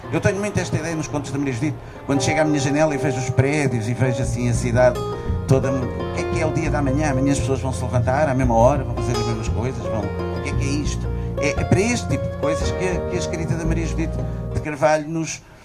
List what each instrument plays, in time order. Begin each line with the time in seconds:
0.04 steel-string acoustic guitar A#2 F4
0.36 steel-string acoustic guitar G#4
0.57 steel-string acoustic guitar A#2
0.90 steel-string acoustic guitar F4
1.09 steel-string acoustic guitar A#2
1.62 steel-string acoustic guitar A#2
1.95 steel-string acoustic guitar D4
2.13 steel-string acoustic guitar D#3 G3 C#4 D#4 G4
2.46 steel-string acoustic guitar G4
2.66 steel-string acoustic guitar D#3
2.98 steel-string acoustic guitar D#4
3.17 steel-string acoustic guitar D#3
3.71 steel-string acoustic guitar D#3
4.04 steel-string acoustic guitar C#4
4.22 upright bass A#1, steel-string acoustic guitar A#2
4.55 upright bass A#1, steel-string acoustic guitar F4
4.75 steel-string acoustic guitar A#2 F4
4.95 steel-string acoustic guitar G#4
5.12 steel-string acoustic guitar A#4
5.25 upright bass F2, steel-string acoustic guitar A#2
5.62 steel-string acoustic guitar F4 C#5
5.82 steel-string acoustic guitar A#2 A#4
6.00 steel-string acoustic guitar F4
6.14 steel-string acoustic guitar D4
6.18 steel-string acoustic guitar F4
6.32 upright bass A#1, steel-string acoustic guitar A#2
6.65 upright bass A#1, steel-string acoustic guitar F4
6.87 steel-string acoustic guitar A#2 C5
7.37 upright bass F2, steel-string acoustic guitar A#2
7.72 steel-string acoustic guitar F4
7.93 steel-string acoustic guitar A#2
8.24 steel-string acoustic guitar D4
8.43 upright bass A#1, steel-string acoustic guitar A#2
8.74 upright bass A#1, steel-string acoustic guitar F4
8.97 steel-string acoustic guitar A#2 F4
9.14 steel-string acoustic guitar G#4
9.33 steel-string acoustic guitar A#4
9.47 upright bass F2, steel-string acoustic guitar A#2
9.80 steel-string acoustic guitar F4
9.85 steel-string acoustic guitar C#5
10.00 steel-string acoustic guitar A#2 A#4
10.19 steel-string acoustic guitar F4
10.33 steel-string acoustic guitar D4 F4
10.52 upright bass A#1, steel-string acoustic guitar A#2
10.84 upright bass A#1, steel-string acoustic guitar F4
11.04 steel-string acoustic guitar A#2 A#4
11.37 steel-string acoustic guitar C#5
11.56 upright bass F2, steel-string acoustic guitar A#2 F5
11.90 steel-string acoustic guitar F4
12.10 steel-string acoustic guitar A#2 C#5
12.43 steel-string acoustic guitar C#5
12.60 upright bass D#2, steel-string acoustic guitar D#3 G3 A#3 D#4 A#4
12.93 upright bass D#2, steel-string acoustic guitar D#4
13.14 steel-string acoustic guitar D#3 D#4
13.65 upright bass A#1, steel-string acoustic guitar D#3
13.99 steel-string acoustic guitar D#4
14.19 steel-string acoustic guitar D#3
14.51 steel-string acoustic guitar A#3